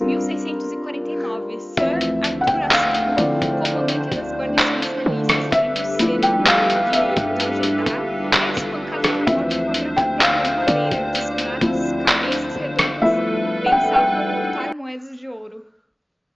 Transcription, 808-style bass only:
1.78 2.45 D2 loud
2.48 3.15 D2 loud
3.18 4.08 D3 loud
4.12 4.57 D2 loud
5.06 5.51 D3 loud
5.53 7.13 G1 loud
7.17 7.84 G2 loud
7.87 8.32 G1 loud
8.34 8.56 G1 loud
8.57 9.25 G1 loud
9.28 9.95 D2 loud
9.98 10.65 D2 loud
10.68 10.91 D3 loud
10.92 11.59 D2 loud
11.62 12.52 D2 loud
12.56 13.01 G1 loud

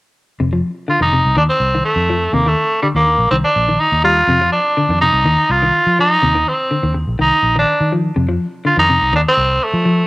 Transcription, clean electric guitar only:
0.40 0.49 C3 medium
0.53 0.70 F3 medium
0.88 0.97 D3 medium
1.01 1.09 D#3 medium
1.13 1.30 C3 medium
1.37 1.54 D#3 medium
1.75 1.92 D#3 medium
2.10 2.27 F3 medium
2.34 2.43 C3 medium
2.46 2.64 D#3 medium
2.83 2.92 D3 medium
2.96 3.04 D#3 medium
3.32 3.49 D#3 medium
3.69 3.85 D#3 medium
4.04 4.21 G3 medium
4.29 4.38 C3 medium
4.41 4.58 F3 medium
4.77 4.86 D3 medium
4.90 4.98 D#3 medium
5.02 5.19 C3 medium
5.25 5.42 D#3 medium
5.62 5.79 D#3 medium
5.99 6.16 F3 medium
6.22 6.31 C3 medium
6.35 6.52 D#3 medium
6.71 6.80 D3 medium
6.83 6.92 D#3 medium
6.94 muted clean electric guitar stroke medium
7.19 7.36 D#3 medium
7.56 7.73 D#3 medium
7.92 8.09 F3 medium
8.16 8.25 C3 medium
8.29 8.46 F3 medium
8.65 8.74 D3 medium
8.77 8.85 D#3 medium
8.89 9.06 C3 medium
9.13 9.30 D#3 medium
9.85 10.02 F3 medium

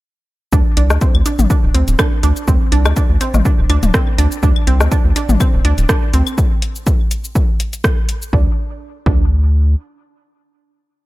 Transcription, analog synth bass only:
0.53 0.62 D2 loud
0.77 0.92 C2 medium
0.90 0.98 D2 medium
1.15 1.22 D2 loud
1.39 1.47 A1 loud
1.63 1.71 D1 medium
1.74 1.84 D2 medium
1.88 1.96 D1 medium
2.23 2.33 D2 loud
2.48 2.57 D2 loud
2.72 2.87 C2 medium
2.85 2.93 D2 medium
3.10 3.18 D2 loud
3.34 3.42 A1 loud
3.58 3.66 D1 medium
3.69 3.79 D2 medium
3.83 3.91 D1 medium
4.18 4.28 D2 loud
4.43 4.52 D2 loud
4.67 4.82 C2 medium
4.80 4.88 D2 medium
5.05 5.13 D2 loud
5.29 5.37 A1 loud
5.54 5.61 D1 medium
5.65 5.74 D2 medium
5.78 5.86 D1 medium
6.13 6.23 D2 loud
8.33 8.47 D2 loud
9.06 9.75 D2 loud

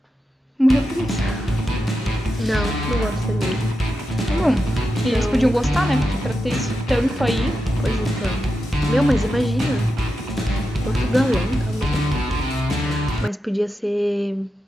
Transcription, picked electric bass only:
0.70 0.79 A1 medium
0.90 muted picked electric bass stroke soft
1.00 1.08 A1 medium
1.09 1.18 A1 medium
1.19 1.27 G1 loud
1.28 1.46 A1 medium
1.48 1.57 A1 medium
1.57 1.67 A1 medium
1.68 1.76 B1 medium
1.76 1.86 A1 medium
1.86 1.96 A1 medium
1.96 muted picked electric bass stroke soft
2.06 2.15 A1 loud
2.16 muted picked electric bass stroke soft
2.26 2.44 A1 medium
2.55 2.91 D2 medium
2.93 3.02 G1 medium
3.03 muted picked electric bass stroke soft
3.12 3.22 A1 medium
3.22 3.40 A1 medium
3.41 3.51 C2 loud
3.51 3.60 A1 medium
3.61 3.70 A1 medium
3.71 muted picked electric bass stroke soft
3.80 3.89 A1 loud
3.91 muted picked electric bass stroke soft
4.00 muted picked electric bass stroke soft
4.09 4.18 A1 medium
4.19 4.27 A1 medium
4.28 4.37 G1 loud
4.38 4.56 A1 medium
4.57 4.67 A1 medium
4.67 4.76 A1 medium
4.76 4.86 B1 medium
4.87 4.96 A1 medium
4.97 5.06 A1 medium
5.06 muted picked electric bass stroke soft
5.15 5.25 A1 medium
5.26 muted picked electric bass stroke soft
5.34 5.53 A1 medium
5.63 6.00 D2 medium
6.02 6.12 G1 medium
6.13 muted picked electric bass stroke soft
6.22 6.31 A1 medium
6.32 6.50 A1 medium
6.51 6.60 C2 medium
6.61 6.69 A1 medium
6.70 6.79 A1 medium
6.80 muted picked electric bass stroke soft
6.89 6.99 A1 loud
7.09 muted picked electric bass stroke soft
7.19 7.27 A1 medium
7.28 7.37 A1 medium
7.37 7.46 G1 loud
7.47 7.65 A1 medium
7.67 7.76 A1 medium
7.76 7.85 A1 medium
7.86 7.95 B1 medium
7.96 8.05 A1 medium
8.06 8.14 A1 medium
8.15 muted picked electric bass stroke soft
8.24 8.34 A1 loud
8.35 muted picked electric bass stroke soft
8.44 8.62 A1 medium
8.73 9.09 D2 medium
9.12 9.21 G1 loud
9.22 muted picked electric bass stroke soft
9.32 9.41 A1 medium
9.42 9.59 A1 medium
9.61 9.70 C2 medium
9.70 9.79 A1 medium
9.80 9.89 A1 medium
9.90 muted picked electric bass stroke soft
9.99 10.08 A1 loud
10.19 muted picked electric bass stroke soft
10.28 10.37 A1 medium
10.38 10.46 A1 medium
10.47 10.56 G1 loud
10.57 10.75 A1 medium
10.76 10.85 A1 medium
10.86 10.94 A1 medium
10.95 11.04 B1 medium
11.06 11.15 A1 medium
11.16 11.24 A1 medium
11.25 muted picked electric bass stroke soft
11.34 11.43 A1 loud
11.44 muted picked electric bass stroke soft
11.53 11.71 A1 medium
11.82 12.10 D2 medium
12.12 12.30 B1 loud
12.31 12.40 D2 medium
12.42 12.68 C2 medium
12.70 13.06 D2 medium
13.08 13.17 A1 medium
13.18 13.27 A1 medium

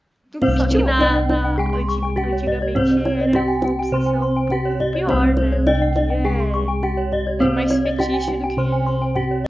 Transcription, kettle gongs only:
0.42 2.13 C4 soft
0.47 3.90 C2 medium
1.01 1.09 C#4 soft
2.17 2.25 C#4 soft
2.75 4.46 C4 medium
3.34 3.42 C#4 soft
3.92 5.63 C3 medium
4.49 4.57 C#4 soft
5.08 6.79 C4 medium
5.12 8.56 C2 medium
5.67 5.75 C#4 soft
6.82 6.90 C#4 soft
7.41 9.12 C4 medium
7.99 8.07 C#4 soft
8.57 9.46 C3 medium
9.16 9.24 C#4 soft

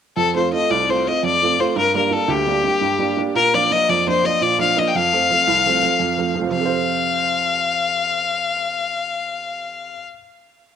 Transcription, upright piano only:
0.17 0.51 F2 medium
0.35 0.51 A3 soft
0.35 0.52 C4 soft
0.35 0.52 F4 soft
0.53 0.81 A3 soft
0.53 0.81 C4 soft
0.53 0.81 F4 soft
0.70 1.05 C2 medium
0.89 1.05 A3 soft
0.89 1.05 C4 soft
0.89 1.06 F4 soft
1.06 1.35 A3 soft
1.06 1.35 C4 soft
1.06 1.35 F4 soft
1.23 1.58 F2 medium
1.42 1.57 A3 soft
1.42 1.57 C4 soft
1.42 1.58 F4 soft
1.59 1.72 A3 soft
1.59 1.72 C4 soft
1.59 1.73 F4 soft
1.76 2.10 G2 medium
1.94 2.09 G3 soft
1.94 2.09 A#3 soft
1.94 2.09 D4 soft
2.11 2.40 G3 soft
2.11 2.40 A#3 soft
2.11 2.40 D4 soft
2.28 2.63 D2 medium
2.47 2.62 G3 soft
2.47 2.63 A#3 soft
2.47 2.63 D4 medium
2.63 2.93 G3 soft
2.63 2.93 A#3 soft
2.63 2.93 D4 soft
2.81 3.16 G2 medium
2.99 3.15 G3 soft
2.99 3.15 A#3 soft
2.99 3.16 D4 medium
3.16 3.31 G3 soft
3.16 3.31 A#3 soft
3.16 3.31 D4 medium
3.35 3.70 A#2 medium
3.54 3.70 F3 soft
3.54 3.69 A#3 soft
3.54 3.70 D4 medium
3.71 4.00 F3 soft
3.71 4.00 A#3 soft
3.71 4.00 D4 soft
3.89 4.23 F2 medium
4.07 4.22 F3 soft
4.07 4.23 A#3 soft
4.07 4.23 D4 soft
4.23 4.52 F3 soft
4.23 4.53 A#3 soft
4.23 4.53 D4 soft
4.41 4.76 A#2 medium
4.59 4.75 F3 soft
4.59 4.75 A#3 soft
4.59 4.76 D4 soft
4.76 4.90 F3 soft
4.76 4.91 A#3 soft
4.76 4.91 D4 medium
4.95 5.29 F2 medium
5.13 5.29 F3 medium
5.13 5.29 A3 soft
5.13 5.30 C4 medium
5.31 5.59 F3 soft
5.31 5.59 A3 soft
5.31 5.60 C4 soft
5.48 5.82 C2 medium
5.66 5.81 F3 soft
5.66 5.81 A3 soft
5.66 5.82 C4 medium
5.83 6.11 F3 soft
5.83 6.12 A3 soft
5.83 6.12 C4 soft
5.99 6.35 F2 medium
6.18 6.34 F3 soft
6.18 6.34 A3 soft
6.18 6.35 C4 soft
6.35 6.49 F3 soft
6.35 6.50 A3 soft
6.35 6.50 C4 soft
6.42 9.94 F2 medium
6.46 9.98 C3 soft
6.51 10.03 F3 soft
6.56 10.08 C4 soft
6.61 10.13 A4 soft
6.65 10.17 C5 medium

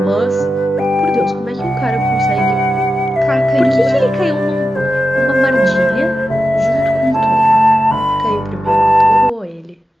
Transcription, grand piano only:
0.00 1.61 G2 soft
0.00 0.39 D3 soft
0.00 0.78 G3 soft
0.00 0.78 B3 soft
0.00 0.79 B4 soft
0.39 1.03 D3 soft
0.78 1.14 G3 soft
0.78 1.14 B3 soft
0.78 1.14 B4 soft
1.20 1.58 G3 soft
1.59 3.13 C2 soft
1.98 2.60 G2 soft
2.37 2.72 G3 soft
2.37 2.73 E4 soft
2.37 2.73 C5 soft
2.78 3.42 G3 soft
3.17 4.71 C2 soft
3.59 4.21 G2 soft
3.99 4.33 G3 soft
3.99 4.33 E4 soft
3.99 4.34 C5 soft
4.38 4.76 G3 soft
4.76 6.26 F#1 soft
5.15 5.76 F#2 soft
5.53 5.87 A3 soft
5.53 5.88 E4 soft
5.53 5.88 C5 soft
5.91 6.54 A3 soft
6.30 7.88 F#1 soft
6.73 7.38 F#2 soft
7.14 7.49 A3 soft
7.14 7.50 E4 soft
7.14 7.50 C5 soft
7.53 7.91 A3 soft
7.91 9.29 G1 soft
8.29 8.89 G2 soft
8.66 9.00 G3 soft
8.66 9.00 E4 soft
8.66 9.00 B4 soft
9.04 9.29 G3 soft

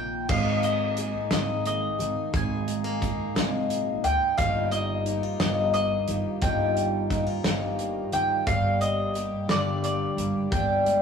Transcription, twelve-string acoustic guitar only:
0.28 0.95 G#3 medium
0.28 0.97 A#3 medium
0.28 0.98 D#4 medium
0.28 0.97 G#4 medium
0.96 1.31 G#3 medium
0.96 1.31 A#3 medium
0.96 1.30 D#4 medium
0.96 1.30 G#4 medium
1.31 2.00 G#3 soft
1.31 2.01 A#3 soft
1.31 2.00 D#4 medium
1.31 1.97 G#4 medium
1.99 2.32 A#3 soft
1.99 2.33 D#4 soft
1.99 2.33 G#4 medium
2.33 2.99 G#3 medium
2.33 3.01 A#3 medium
2.33 3.02 D#4 medium
2.33 3.02 G#4 medium
3.00 3.35 G#3 medium
3.00 3.35 A#3 medium
3.00 3.35 D#4 medium
3.00 3.34 G#4 medium
3.35 4.04 G#3 medium
3.35 4.06 A#3 medium
3.35 4.05 D#4 medium
3.35 4.03 G#4 medium
4.04 4.39 A#3 soft
4.04 4.39 D#4 medium
4.04 4.38 G#4 medium
4.39 5.07 G2 medium
4.39 5.07 D#3 medium
4.39 5.05 F3 medium
4.39 5.07 A#3 medium
4.39 5.07 D#4 medium
4.39 5.08 G4 medium
5.06 5.40 F3 medium
5.06 5.40 A#3 medium
5.06 5.39 D#4 medium
5.06 5.39 G4 medium
5.40 6.09 G2 medium
5.40 6.09 D#3 soft
5.40 6.09 F3 soft
5.40 6.09 A#3 medium
5.40 6.07 D#4 medium
5.40 6.07 G4 medium
6.07 6.41 F3 soft
6.07 6.41 A#3 soft
6.07 6.41 D#4 soft
6.07 6.42 G4 medium
6.41 7.10 G2 medium
6.41 7.10 D#3 medium
6.41 7.09 F3 medium
6.41 7.11 A#3 medium
6.41 7.11 D#4 medium
6.41 7.12 G4 medium
7.10 7.44 F3 medium
7.10 7.43 A#3 medium
7.10 7.43 D#4 medium
7.10 7.43 G4 medium
7.44 8.13 G2 medium
7.44 8.13 D#3 medium
7.44 8.13 F3 medium
7.44 8.13 A#3 medium
7.44 8.12 D#4 medium
7.44 8.12 G4 medium
8.12 8.47 F3 soft
8.12 8.47 A#3 soft
8.12 8.47 D#4 soft
8.12 8.47 G4 medium
8.47 9.15 G2 medium
8.47 9.15 D3 medium
8.47 9.13 G3 medium
8.47 9.13 A#3 medium
8.47 9.15 G4 medium
9.14 9.48 G3 medium
9.14 9.49 A#3 medium
9.14 9.47 G4 medium
9.48 10.18 G2 medium
9.48 10.18 D3 medium
9.48 10.18 G3 medium
9.48 10.17 A#3 medium
9.48 10.17 D4 medium
9.48 10.16 G4 medium
10.17 10.51 G3 soft
10.17 10.51 A#3 soft
10.17 10.52 D4 soft
10.17 10.51 G4 medium
10.52 11.02 G2 medium
10.52 11.02 D3 medium
10.52 11.02 G3 medium
10.52 11.02 A#3 medium
10.52 11.02 D4 medium
10.52 11.02 G4 medium

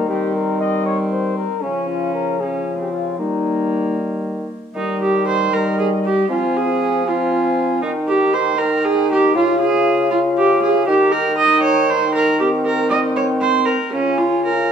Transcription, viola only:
0.10 1.60 C4 medium
1.63 2.39 C#4 medium
2.41 2.77 C#4 medium
2.78 3.20 C4 soft
3.18 4.55 A#3 medium
4.75 4.99 D#4 medium
5.02 5.26 G4 medium
5.27 5.55 C5 medium
5.53 5.78 A#4 medium
5.79 5.87 G#4 medium
6.05 6.29 G4 medium
6.30 6.58 F4 medium
6.56 7.09 G#4 medium
7.07 7.81 F4 medium
7.82 7.90 D#4 medium
8.08 8.35 G4 medium
8.33 8.60 C5 medium
8.58 8.86 A#4 medium
8.84 9.10 G#4 loud
9.12 9.35 G4 loud
9.36 9.59 F4 loud
9.60 10.10 G#4 loud
10.11 10.19 F4 medium
10.37 10.62 G4 loud
10.62 10.87 G#4 loud
10.87 11.13 G4 loud
11.11 11.37 A#4 medium
11.37 11.62 D#5 loud
11.63 11.91 C#5 loud
11.89 12.14 C5 loud
12.14 12.39 A#4 medium
12.40 12.48 G4 medium
12.65 12.89 A#4 medium
12.90 12.98 D#5 medium
13.16 13.24 C#5 medium
13.41 13.67 C5 loud
13.65 13.92 A#4 medium
13.93 14.19 C#4 medium
14.18 14.44 F4 medium
14.45 14.72 A#4 medium

